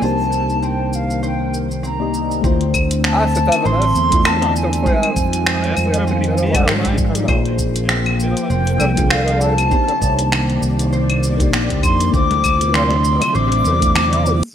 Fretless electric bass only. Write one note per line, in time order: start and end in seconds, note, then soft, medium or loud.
0.02 2.41 C2 medium
2.44 3.48 D2 loud
3.65 3.92 A1 medium
3.95 4.83 E2 medium
5.16 5.74 F2 loud
5.77 6.65 F2 medium
6.68 7.25 G#2 medium
7.28 8.33 A#1 loud
8.50 8.76 F1 medium
8.80 9.68 C2 medium
10.02 10.59 C2 loud
10.62 11.53 C2 medium
11.53 11.84 A#1 medium
11.84 12.10 F2 loud
12.14 13.17 D2 loud
13.35 13.61 A1 loud
13.65 14.43 E2 medium